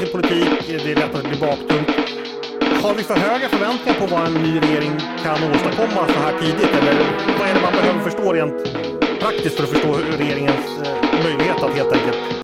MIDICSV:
0, 0, Header, 1, 6, 480
1, 0, Start_track
1, 0, Key_signature, 5, "minor"
1, 0, Tempo, 365854
1, 1750, Time_signature, 4, 2, 24, 8
1, 16296, End_track
2, 0, Start_track
2, 0, Title_t, "Ambient pad"
2, 0, Program_c, 0, 92
2, 0, Note_on_c, 0, 59, 75
2, 0, Note_on_c, 0, 66, 72
2, 0, Note_on_c, 0, 68, 70
2, 0, Note_on_c, 0, 70, 85
2, 3618, Note_off_c, 0, 66, 0
2, 3618, Note_off_c, 0, 70, 0
2, 3673, Note_on_c, 0, 64, 74
2, 3674, Note_on_c, 0, 71, 86
2, 11297, Note_off_c, 0, 59, 0
2, 11297, Note_off_c, 0, 68, 0
2, 11300, Note_off_c, 0, 64, 0
2, 11300, Note_off_c, 0, 71, 0
2, 11350, Note_on_c, 0, 68, 72
2, 11350, Note_on_c, 0, 70, 90
2, 11351, Note_on_c, 0, 66, 73
2, 11352, Note_on_c, 0, 59, 78
2, 16296, Note_off_c, 0, 59, 0
2, 16296, Note_off_c, 0, 66, 0
2, 16296, Note_off_c, 0, 68, 0
2, 16296, Note_off_c, 0, 70, 0
2, 16296, End_track
3, 0, Start_track
3, 0, Title_t, "808-style bass"
3, 0, Program_c, 1, 38
3, 0, Note_on_c, 1, 32, 97
3, 790, Note_on_c, 1, 34, 99
3, 810, Note_off_c, 1, 32, 0
3, 1252, Note_off_c, 1, 34, 0
3, 1510, Note_on_c, 1, 37, 91
3, 1728, Note_off_c, 1, 37, 0
3, 1749, Note_on_c, 1, 32, 98
3, 2710, Note_on_c, 1, 39, 82
3, 2730, Note_off_c, 1, 32, 0
3, 3652, Note_off_c, 1, 39, 0
3, 3668, Note_on_c, 1, 32, 96
3, 4628, Note_on_c, 1, 34, 96
3, 4648, Note_off_c, 1, 32, 0
3, 5091, Note_off_c, 1, 34, 0
3, 5349, Note_on_c, 1, 37, 92
3, 5568, Note_off_c, 1, 37, 0
3, 5588, Note_on_c, 1, 32, 98
3, 6551, Note_on_c, 1, 39, 86
3, 6570, Note_off_c, 1, 32, 0
3, 7493, Note_off_c, 1, 39, 0
3, 7509, Note_on_c, 1, 32, 99
3, 8469, Note_on_c, 1, 34, 96
3, 8488, Note_off_c, 1, 32, 0
3, 8932, Note_off_c, 1, 34, 0
3, 9187, Note_on_c, 1, 37, 93
3, 9407, Note_off_c, 1, 37, 0
3, 9429, Note_on_c, 1, 32, 100
3, 10390, Note_off_c, 1, 32, 0
3, 11349, Note_on_c, 1, 32, 98
3, 12312, Note_on_c, 1, 34, 97
3, 12332, Note_off_c, 1, 32, 0
3, 12773, Note_off_c, 1, 34, 0
3, 13030, Note_on_c, 1, 37, 94
3, 13248, Note_off_c, 1, 37, 0
3, 13271, Note_on_c, 1, 32, 98
3, 14231, Note_on_c, 1, 39, 85
3, 14251, Note_off_c, 1, 32, 0
3, 14711, Note_on_c, 1, 35, 101
3, 14731, Note_off_c, 1, 39, 0
3, 14928, Note_off_c, 1, 35, 0
3, 14949, Note_on_c, 1, 27, 79
3, 15167, Note_off_c, 1, 27, 0
3, 15190, Note_on_c, 1, 32, 99
3, 16150, Note_on_c, 1, 34, 101
3, 16170, Note_off_c, 1, 32, 0
3, 16296, Note_off_c, 1, 34, 0
3, 16296, End_track
4, 0, Start_track
4, 0, Title_t, "Riser"
4, 0, Program_c, 2, 103
4, 0, Note_on_c, 2, 60, 79
4, 10390, Note_off_c, 2, 60, 0
4, 16296, End_track
5, 0, Start_track
5, 0, Title_t, "Sub drop"
5, 0, Program_c, 3, 103
5, 11353, Note_on_c, 3, 60, 74
5, 13272, Note_off_c, 3, 60, 0
5, 16296, End_track
6, 0, Start_track
6, 0, Title_t, "Drums"
6, 69, Note_on_c, 9, 46, 68
6, 72, Note_on_c, 9, 54, 71
6, 200, Note_off_c, 9, 46, 0
6, 204, Note_off_c, 9, 54, 0
6, 301, Note_on_c, 9, 38, 114
6, 306, Note_on_c, 9, 54, 79
6, 309, Note_off_c, 9, 38, 0
6, 309, Note_on_c, 9, 38, 120
6, 309, Note_on_c, 9, 46, 89
6, 437, Note_off_c, 9, 38, 0
6, 437, Note_off_c, 9, 54, 0
6, 437, Note_on_c, 9, 38, 37
6, 440, Note_off_c, 9, 46, 0
6, 546, Note_on_c, 9, 46, 70
6, 548, Note_off_c, 9, 38, 0
6, 548, Note_off_c, 9, 46, 0
6, 548, Note_on_c, 9, 38, 84
6, 548, Note_on_c, 9, 46, 67
6, 613, Note_off_c, 9, 38, 0
6, 613, Note_off_c, 9, 46, 0
6, 613, Note_on_c, 9, 38, 86
6, 613, Note_on_c, 9, 46, 67
6, 676, Note_off_c, 9, 38, 0
6, 676, Note_off_c, 9, 46, 0
6, 676, Note_on_c, 9, 38, 101
6, 676, Note_on_c, 9, 46, 77
6, 682, Note_off_c, 9, 38, 0
6, 682, Note_on_c, 9, 38, 39
6, 788, Note_off_c, 9, 46, 0
6, 788, Note_on_c, 9, 46, 85
6, 789, Note_on_c, 9, 36, 106
6, 793, Note_on_c, 9, 54, 92
6, 813, Note_off_c, 9, 38, 0
6, 919, Note_off_c, 9, 46, 0
6, 920, Note_off_c, 9, 36, 0
6, 924, Note_off_c, 9, 54, 0
6, 1030, Note_on_c, 9, 46, 80
6, 1034, Note_on_c, 9, 54, 66
6, 1161, Note_off_c, 9, 46, 0
6, 1165, Note_off_c, 9, 54, 0
6, 1263, Note_on_c, 9, 38, 126
6, 1265, Note_on_c, 9, 54, 85
6, 1271, Note_off_c, 9, 38, 0
6, 1271, Note_on_c, 9, 38, 118
6, 1271, Note_on_c, 9, 46, 91
6, 1396, Note_off_c, 9, 54, 0
6, 1398, Note_on_c, 9, 36, 100
6, 1402, Note_off_c, 9, 38, 0
6, 1402, Note_off_c, 9, 46, 0
6, 1508, Note_on_c, 9, 54, 70
6, 1512, Note_on_c, 9, 46, 69
6, 1529, Note_off_c, 9, 36, 0
6, 1639, Note_off_c, 9, 54, 0
6, 1639, Note_on_c, 9, 38, 48
6, 1643, Note_off_c, 9, 46, 0
6, 1750, Note_on_c, 9, 36, 105
6, 1751, Note_on_c, 9, 46, 87
6, 1754, Note_on_c, 9, 54, 85
6, 1770, Note_off_c, 9, 38, 0
6, 1880, Note_on_c, 9, 38, 54
6, 1881, Note_off_c, 9, 36, 0
6, 1882, Note_off_c, 9, 46, 0
6, 1885, Note_off_c, 9, 54, 0
6, 1988, Note_on_c, 9, 54, 67
6, 1990, Note_on_c, 9, 36, 93
6, 1991, Note_on_c, 9, 46, 68
6, 2011, Note_off_c, 9, 38, 0
6, 2119, Note_off_c, 9, 54, 0
6, 2121, Note_off_c, 9, 36, 0
6, 2122, Note_off_c, 9, 46, 0
6, 2226, Note_on_c, 9, 38, 124
6, 2231, Note_on_c, 9, 54, 81
6, 2232, Note_off_c, 9, 38, 0
6, 2232, Note_on_c, 9, 38, 119
6, 2232, Note_on_c, 9, 46, 86
6, 2360, Note_off_c, 9, 38, 0
6, 2360, Note_on_c, 9, 38, 45
6, 2363, Note_off_c, 9, 46, 0
6, 2363, Note_off_c, 9, 54, 0
6, 2467, Note_on_c, 9, 54, 62
6, 2472, Note_off_c, 9, 38, 0
6, 2472, Note_on_c, 9, 38, 102
6, 2472, Note_on_c, 9, 46, 77
6, 2598, Note_off_c, 9, 38, 0
6, 2598, Note_off_c, 9, 46, 0
6, 2598, Note_off_c, 9, 54, 0
6, 2598, Note_on_c, 9, 38, 101
6, 2598, Note_on_c, 9, 46, 78
6, 2711, Note_off_c, 9, 46, 0
6, 2711, Note_on_c, 9, 46, 86
6, 2711, Note_on_c, 9, 54, 90
6, 2729, Note_off_c, 9, 38, 0
6, 2842, Note_off_c, 9, 46, 0
6, 2842, Note_off_c, 9, 54, 0
6, 2843, Note_on_c, 9, 38, 47
6, 2950, Note_on_c, 9, 46, 70
6, 2951, Note_on_c, 9, 54, 68
6, 2974, Note_off_c, 9, 38, 0
6, 3081, Note_off_c, 9, 46, 0
6, 3082, Note_off_c, 9, 54, 0
6, 3189, Note_on_c, 9, 46, 90
6, 3190, Note_on_c, 9, 54, 86
6, 3320, Note_off_c, 9, 46, 0
6, 3321, Note_off_c, 9, 54, 0
6, 3425, Note_on_c, 9, 54, 54
6, 3429, Note_on_c, 9, 38, 86
6, 3429, Note_on_c, 9, 46, 66
6, 3492, Note_off_c, 9, 38, 0
6, 3492, Note_off_c, 9, 46, 0
6, 3492, Note_on_c, 9, 38, 88
6, 3492, Note_on_c, 9, 46, 70
6, 3557, Note_off_c, 9, 38, 0
6, 3557, Note_off_c, 9, 46, 0
6, 3557, Note_off_c, 9, 54, 0
6, 3557, Note_on_c, 9, 38, 85
6, 3557, Note_on_c, 9, 46, 66
6, 3612, Note_off_c, 9, 38, 0
6, 3612, Note_off_c, 9, 46, 0
6, 3612, Note_on_c, 9, 38, 88
6, 3612, Note_on_c, 9, 46, 65
6, 3665, Note_on_c, 9, 54, 81
6, 3668, Note_off_c, 9, 46, 0
6, 3668, Note_on_c, 9, 46, 87
6, 3669, Note_on_c, 9, 36, 105
6, 3743, Note_off_c, 9, 38, 0
6, 3796, Note_off_c, 9, 54, 0
6, 3796, Note_on_c, 9, 38, 44
6, 3799, Note_off_c, 9, 46, 0
6, 3800, Note_off_c, 9, 36, 0
6, 3910, Note_on_c, 9, 46, 67
6, 3916, Note_on_c, 9, 54, 71
6, 3927, Note_off_c, 9, 38, 0
6, 4041, Note_off_c, 9, 46, 0
6, 4047, Note_off_c, 9, 54, 0
6, 4141, Note_on_c, 9, 38, 112
6, 4146, Note_on_c, 9, 54, 79
6, 4149, Note_off_c, 9, 38, 0
6, 4149, Note_on_c, 9, 38, 115
6, 4149, Note_on_c, 9, 46, 91
6, 4277, Note_off_c, 9, 38, 0
6, 4277, Note_off_c, 9, 54, 0
6, 4277, Note_on_c, 9, 38, 37
6, 4280, Note_off_c, 9, 46, 0
6, 4388, Note_on_c, 9, 46, 59
6, 4394, Note_off_c, 9, 46, 0
6, 4394, Note_on_c, 9, 46, 81
6, 4408, Note_off_c, 9, 38, 0
6, 4521, Note_on_c, 9, 38, 38
6, 4525, Note_off_c, 9, 46, 0
6, 4627, Note_off_c, 9, 38, 0
6, 4627, Note_on_c, 9, 38, 100
6, 4627, Note_on_c, 9, 46, 77
6, 4632, Note_on_c, 9, 54, 91
6, 4759, Note_off_c, 9, 38, 0
6, 4759, Note_off_c, 9, 46, 0
6, 4763, Note_off_c, 9, 54, 0
6, 4868, Note_on_c, 9, 46, 82
6, 4870, Note_on_c, 9, 54, 62
6, 4999, Note_off_c, 9, 46, 0
6, 5001, Note_off_c, 9, 54, 0
6, 5106, Note_on_c, 9, 54, 87
6, 5107, Note_on_c, 9, 38, 117
6, 5107, Note_on_c, 9, 46, 92
6, 5124, Note_off_c, 9, 38, 0
6, 5124, Note_on_c, 9, 38, 125
6, 5236, Note_on_c, 9, 36, 99
6, 5237, Note_off_c, 9, 54, 0
6, 5238, Note_off_c, 9, 46, 0
6, 5255, Note_off_c, 9, 38, 0
6, 5347, Note_on_c, 9, 46, 70
6, 5355, Note_on_c, 9, 54, 67
6, 5367, Note_off_c, 9, 36, 0
6, 5474, Note_on_c, 9, 38, 51
6, 5478, Note_off_c, 9, 46, 0
6, 5486, Note_off_c, 9, 54, 0
6, 5586, Note_on_c, 9, 46, 88
6, 5588, Note_on_c, 9, 36, 111
6, 5601, Note_on_c, 9, 54, 84
6, 5605, Note_off_c, 9, 38, 0
6, 5715, Note_on_c, 9, 38, 56
6, 5717, Note_off_c, 9, 46, 0
6, 5719, Note_off_c, 9, 36, 0
6, 5733, Note_off_c, 9, 54, 0
6, 5829, Note_on_c, 9, 36, 93
6, 5829, Note_on_c, 9, 46, 69
6, 5834, Note_on_c, 9, 54, 73
6, 5846, Note_off_c, 9, 38, 0
6, 5960, Note_off_c, 9, 36, 0
6, 5960, Note_off_c, 9, 46, 0
6, 5965, Note_off_c, 9, 54, 0
6, 6064, Note_on_c, 9, 38, 109
6, 6069, Note_off_c, 9, 38, 0
6, 6069, Note_on_c, 9, 38, 118
6, 6069, Note_on_c, 9, 46, 91
6, 6078, Note_on_c, 9, 54, 93
6, 6199, Note_off_c, 9, 38, 0
6, 6199, Note_on_c, 9, 38, 46
6, 6200, Note_off_c, 9, 46, 0
6, 6209, Note_off_c, 9, 54, 0
6, 6311, Note_on_c, 9, 46, 66
6, 6313, Note_on_c, 9, 54, 63
6, 6330, Note_off_c, 9, 38, 0
6, 6442, Note_off_c, 9, 46, 0
6, 6444, Note_off_c, 9, 54, 0
6, 6545, Note_on_c, 9, 54, 99
6, 6550, Note_on_c, 9, 46, 82
6, 6676, Note_off_c, 9, 54, 0
6, 6679, Note_on_c, 9, 38, 42
6, 6681, Note_off_c, 9, 46, 0
6, 6790, Note_on_c, 9, 46, 67
6, 6791, Note_on_c, 9, 54, 65
6, 6810, Note_off_c, 9, 38, 0
6, 6922, Note_off_c, 9, 46, 0
6, 6922, Note_off_c, 9, 54, 0
6, 7021, Note_on_c, 9, 54, 82
6, 7031, Note_on_c, 9, 46, 93
6, 7038, Note_on_c, 9, 38, 127
6, 7152, Note_off_c, 9, 54, 0
6, 7162, Note_off_c, 9, 46, 0
6, 7170, Note_off_c, 9, 38, 0
6, 7264, Note_on_c, 9, 54, 65
6, 7270, Note_on_c, 9, 38, 119
6, 7270, Note_on_c, 9, 46, 71
6, 7395, Note_off_c, 9, 54, 0
6, 7399, Note_off_c, 9, 38, 0
6, 7399, Note_on_c, 9, 38, 60
6, 7401, Note_off_c, 9, 46, 0
6, 7503, Note_on_c, 9, 54, 79
6, 7509, Note_on_c, 9, 36, 114
6, 7510, Note_on_c, 9, 46, 90
6, 7530, Note_off_c, 9, 38, 0
6, 7634, Note_off_c, 9, 54, 0
6, 7637, Note_on_c, 9, 38, 45
6, 7641, Note_off_c, 9, 36, 0
6, 7642, Note_off_c, 9, 46, 0
6, 7742, Note_on_c, 9, 54, 67
6, 7749, Note_on_c, 9, 46, 71
6, 7768, Note_off_c, 9, 38, 0
6, 7873, Note_off_c, 9, 54, 0
6, 7880, Note_off_c, 9, 46, 0
6, 7989, Note_on_c, 9, 38, 121
6, 7989, Note_on_c, 9, 46, 92
6, 7992, Note_on_c, 9, 54, 90
6, 7993, Note_off_c, 9, 38, 0
6, 7993, Note_on_c, 9, 38, 125
6, 8116, Note_off_c, 9, 38, 0
6, 8116, Note_on_c, 9, 38, 37
6, 8120, Note_off_c, 9, 46, 0
6, 8124, Note_off_c, 9, 54, 0
6, 8228, Note_on_c, 9, 46, 68
6, 8247, Note_off_c, 9, 38, 0
6, 8359, Note_off_c, 9, 46, 0
6, 8467, Note_on_c, 9, 46, 89
6, 8467, Note_on_c, 9, 54, 98
6, 8468, Note_on_c, 9, 36, 109
6, 8598, Note_off_c, 9, 46, 0
6, 8599, Note_off_c, 9, 36, 0
6, 8599, Note_off_c, 9, 54, 0
6, 8707, Note_on_c, 9, 38, 110
6, 8707, Note_on_c, 9, 46, 83
6, 8709, Note_on_c, 9, 54, 71
6, 8835, Note_off_c, 9, 38, 0
6, 8835, Note_off_c, 9, 46, 0
6, 8835, Note_on_c, 9, 38, 106
6, 8835, Note_on_c, 9, 46, 82
6, 8841, Note_off_c, 9, 54, 0
6, 8942, Note_on_c, 9, 54, 82
6, 8947, Note_off_c, 9, 38, 0
6, 8947, Note_off_c, 9, 46, 0
6, 8947, Note_on_c, 9, 38, 106
6, 8947, Note_on_c, 9, 46, 82
6, 8951, Note_off_c, 9, 38, 0
6, 8951, Note_on_c, 9, 38, 109
6, 9073, Note_off_c, 9, 54, 0
6, 9076, Note_off_c, 9, 38, 0
6, 9076, Note_off_c, 9, 46, 0
6, 9076, Note_on_c, 9, 38, 114
6, 9076, Note_on_c, 9, 46, 82
6, 9181, Note_on_c, 9, 54, 61
6, 9189, Note_off_c, 9, 38, 0
6, 9189, Note_off_c, 9, 46, 0
6, 9189, Note_on_c, 9, 38, 105
6, 9189, Note_on_c, 9, 46, 79
6, 9312, Note_off_c, 9, 54, 0
6, 9317, Note_on_c, 9, 36, 84
6, 9321, Note_off_c, 9, 38, 0
6, 9321, Note_off_c, 9, 46, 0
6, 9430, Note_on_c, 9, 46, 61
6, 9431, Note_on_c, 9, 54, 83
6, 9448, Note_off_c, 9, 36, 0
6, 9557, Note_off_c, 9, 46, 0
6, 9557, Note_on_c, 9, 38, 111
6, 9557, Note_on_c, 9, 46, 79
6, 9562, Note_off_c, 9, 54, 0
6, 9664, Note_on_c, 9, 54, 79
6, 9669, Note_on_c, 9, 36, 89
6, 9670, Note_off_c, 9, 38, 0
6, 9670, Note_on_c, 9, 38, 115
6, 9688, Note_off_c, 9, 46, 0
6, 9795, Note_off_c, 9, 54, 0
6, 9795, Note_on_c, 9, 54, 73
6, 9797, Note_on_c, 9, 46, 63
6, 9800, Note_off_c, 9, 36, 0
6, 9801, Note_off_c, 9, 38, 0
6, 9804, Note_on_c, 9, 38, 94
6, 9907, Note_off_c, 9, 54, 0
6, 9907, Note_on_c, 9, 54, 80
6, 9909, Note_off_c, 9, 38, 0
6, 9909, Note_off_c, 9, 46, 0
6, 9909, Note_on_c, 9, 38, 106
6, 9909, Note_on_c, 9, 46, 82
6, 9914, Note_off_c, 9, 38, 0
6, 9914, Note_on_c, 9, 38, 115
6, 10037, Note_off_c, 9, 38, 0
6, 10037, Note_on_c, 9, 36, 84
6, 10037, Note_on_c, 9, 38, 106
6, 10038, Note_off_c, 9, 54, 0
6, 10040, Note_off_c, 9, 46, 0
6, 10040, Note_on_c, 9, 54, 79
6, 10149, Note_off_c, 9, 38, 0
6, 10149, Note_on_c, 9, 38, 106
6, 10149, Note_on_c, 9, 46, 80
6, 10151, Note_off_c, 9, 54, 0
6, 10151, Note_on_c, 9, 54, 82
6, 10155, Note_off_c, 9, 38, 0
6, 10155, Note_on_c, 9, 38, 96
6, 10168, Note_off_c, 9, 36, 0
6, 10277, Note_off_c, 9, 38, 0
6, 10277, Note_off_c, 9, 46, 0
6, 10277, Note_off_c, 9, 54, 0
6, 10277, Note_on_c, 9, 38, 106
6, 10277, Note_on_c, 9, 46, 79
6, 10277, Note_on_c, 9, 54, 78
6, 10280, Note_off_c, 9, 38, 0
6, 10280, Note_on_c, 9, 38, 114
6, 10408, Note_off_c, 9, 46, 0
6, 10408, Note_off_c, 9, 54, 0
6, 10411, Note_off_c, 9, 38, 0
6, 11350, Note_on_c, 9, 36, 109
6, 11350, Note_on_c, 9, 46, 88
6, 11352, Note_on_c, 9, 54, 84
6, 11480, Note_on_c, 9, 38, 45
6, 11481, Note_off_c, 9, 46, 0
6, 11482, Note_off_c, 9, 36, 0
6, 11484, Note_off_c, 9, 54, 0
6, 11590, Note_on_c, 9, 54, 62
6, 11592, Note_on_c, 9, 46, 71
6, 11611, Note_off_c, 9, 38, 0
6, 11721, Note_off_c, 9, 54, 0
6, 11723, Note_off_c, 9, 46, 0
6, 11831, Note_on_c, 9, 38, 116
6, 11831, Note_on_c, 9, 46, 91
6, 11832, Note_on_c, 9, 54, 95
6, 11959, Note_off_c, 9, 38, 0
6, 11959, Note_on_c, 9, 38, 38
6, 11962, Note_off_c, 9, 46, 0
6, 11963, Note_off_c, 9, 54, 0
6, 12071, Note_on_c, 9, 46, 78
6, 12072, Note_off_c, 9, 46, 0
6, 12072, Note_on_c, 9, 46, 69
6, 12091, Note_off_c, 9, 38, 0
6, 12199, Note_on_c, 9, 38, 42
6, 12203, Note_off_c, 9, 46, 0
6, 12307, Note_on_c, 9, 54, 83
6, 12311, Note_on_c, 9, 36, 108
6, 12311, Note_on_c, 9, 46, 88
6, 12331, Note_off_c, 9, 38, 0
6, 12438, Note_off_c, 9, 54, 0
6, 12442, Note_off_c, 9, 36, 0
6, 12442, Note_off_c, 9, 46, 0
6, 12552, Note_on_c, 9, 46, 84
6, 12553, Note_on_c, 9, 54, 68
6, 12683, Note_off_c, 9, 46, 0
6, 12684, Note_off_c, 9, 54, 0
6, 12792, Note_on_c, 9, 38, 115
6, 12792, Note_on_c, 9, 46, 91
6, 12793, Note_on_c, 9, 54, 95
6, 12801, Note_off_c, 9, 38, 0
6, 12801, Note_on_c, 9, 38, 127
6, 12919, Note_on_c, 9, 36, 103
6, 12923, Note_off_c, 9, 46, 0
6, 12924, Note_off_c, 9, 54, 0
6, 12932, Note_off_c, 9, 38, 0
6, 13028, Note_on_c, 9, 54, 69
6, 13031, Note_on_c, 9, 46, 70
6, 13050, Note_off_c, 9, 36, 0
6, 13159, Note_off_c, 9, 54, 0
6, 13159, Note_on_c, 9, 38, 49
6, 13162, Note_off_c, 9, 46, 0
6, 13271, Note_on_c, 9, 36, 116
6, 13271, Note_on_c, 9, 46, 89
6, 13273, Note_on_c, 9, 54, 92
6, 13291, Note_off_c, 9, 38, 0
6, 13400, Note_on_c, 9, 38, 54
6, 13402, Note_off_c, 9, 36, 0
6, 13402, Note_off_c, 9, 46, 0
6, 13404, Note_off_c, 9, 54, 0
6, 13508, Note_on_c, 9, 54, 72
6, 13511, Note_on_c, 9, 36, 98
6, 13511, Note_on_c, 9, 46, 70
6, 13531, Note_off_c, 9, 38, 0
6, 13639, Note_off_c, 9, 54, 0
6, 13642, Note_off_c, 9, 36, 0
6, 13643, Note_off_c, 9, 46, 0
6, 13744, Note_on_c, 9, 38, 124
6, 13751, Note_off_c, 9, 38, 0
6, 13751, Note_on_c, 9, 38, 117
6, 13751, Note_on_c, 9, 46, 92
6, 13752, Note_on_c, 9, 54, 84
6, 13878, Note_off_c, 9, 38, 0
6, 13878, Note_on_c, 9, 38, 47
6, 13882, Note_off_c, 9, 46, 0
6, 13883, Note_off_c, 9, 54, 0
6, 13994, Note_on_c, 9, 54, 63
6, 14009, Note_off_c, 9, 38, 0
6, 14125, Note_off_c, 9, 54, 0
6, 14222, Note_on_c, 9, 54, 84
6, 14231, Note_on_c, 9, 46, 85
6, 14353, Note_off_c, 9, 54, 0
6, 14355, Note_on_c, 9, 38, 44
6, 14362, Note_off_c, 9, 46, 0
6, 14465, Note_on_c, 9, 54, 73
6, 14471, Note_off_c, 9, 38, 0
6, 14471, Note_on_c, 9, 38, 107
6, 14471, Note_on_c, 9, 46, 81
6, 14596, Note_off_c, 9, 54, 0
6, 14599, Note_off_c, 9, 38, 0
6, 14599, Note_off_c, 9, 46, 0
6, 14599, Note_on_c, 9, 38, 105
6, 14599, Note_on_c, 9, 46, 80
6, 14705, Note_on_c, 9, 54, 86
6, 14710, Note_off_c, 9, 46, 0
6, 14710, Note_on_c, 9, 46, 87
6, 14712, Note_off_c, 9, 38, 0
6, 14712, Note_on_c, 9, 38, 127
6, 14837, Note_off_c, 9, 54, 0
6, 14841, Note_off_c, 9, 46, 0
6, 14843, Note_off_c, 9, 38, 0
6, 14950, Note_on_c, 9, 38, 108
6, 14950, Note_on_c, 9, 46, 82
6, 14954, Note_on_c, 9, 54, 67
6, 15079, Note_off_c, 9, 38, 0
6, 15079, Note_on_c, 9, 38, 35
6, 15082, Note_off_c, 9, 46, 0
6, 15085, Note_off_c, 9, 54, 0
6, 15189, Note_on_c, 9, 54, 92
6, 15190, Note_on_c, 9, 36, 113
6, 15190, Note_on_c, 9, 46, 88
6, 15210, Note_off_c, 9, 38, 0
6, 15318, Note_on_c, 9, 38, 45
6, 15320, Note_off_c, 9, 54, 0
6, 15321, Note_off_c, 9, 36, 0
6, 15321, Note_off_c, 9, 46, 0
6, 15430, Note_on_c, 9, 46, 69
6, 15435, Note_on_c, 9, 54, 66
6, 15450, Note_off_c, 9, 38, 0
6, 15561, Note_off_c, 9, 46, 0
6, 15566, Note_off_c, 9, 54, 0
6, 15662, Note_on_c, 9, 54, 87
6, 15670, Note_on_c, 9, 38, 118
6, 15670, Note_on_c, 9, 46, 93
6, 15671, Note_off_c, 9, 38, 0
6, 15671, Note_on_c, 9, 38, 114
6, 15793, Note_off_c, 9, 54, 0
6, 15799, Note_off_c, 9, 38, 0
6, 15799, Note_on_c, 9, 38, 39
6, 15801, Note_off_c, 9, 46, 0
6, 15910, Note_on_c, 9, 46, 75
6, 15930, Note_off_c, 9, 38, 0
6, 16042, Note_off_c, 9, 46, 0
6, 16046, Note_on_c, 9, 38, 39
6, 16143, Note_on_c, 9, 54, 88
6, 16149, Note_on_c, 9, 36, 110
6, 16150, Note_on_c, 9, 46, 90
6, 16177, Note_off_c, 9, 38, 0
6, 16274, Note_off_c, 9, 54, 0
6, 16281, Note_off_c, 9, 36, 0
6, 16281, Note_off_c, 9, 46, 0
6, 16296, End_track
0, 0, End_of_file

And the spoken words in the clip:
sin politik. Eh, det är lätt att det blir baktungt. Har vi för höga förväntningar på vad en ny regering kan åstadkomma så här tidigt? Eller vad är det man behöver förstå rent praktiskt för att förstå regeringens eh, möjlighet att helt enkelt